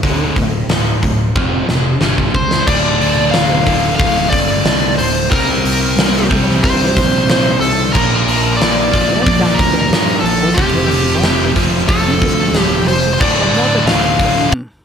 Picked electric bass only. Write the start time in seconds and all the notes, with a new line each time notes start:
0.03 D1
0.36 D1
0.68 D1
1.03 D1
1.35 F1
1.69 F1
2.01 G1
2.34 C#2
2.67 D1
3.01 D1
3.33 D1
3.67 D1
3.99 D1
4.32 G1
4.65 C2
4.99 D1
5.31 C2
5.64 C2
5.97 C2
6.30 C2
6.63 C2
6.96 A#1
7.28 A#1
7.60 C2
7.95 A#1
8.27 A#1
8.60 A#1
8.93 A#1
9.26 A#1
9.59 D2
9.90 G2
10.23 A#1
10.58 F1
10.89 F1
11.20 F1
11.56 F1
11.88 F1
12.21 D2
12.53 D1
12.85 F1
13.20 D1
13.51 D1
13.84 D1
14.19 D1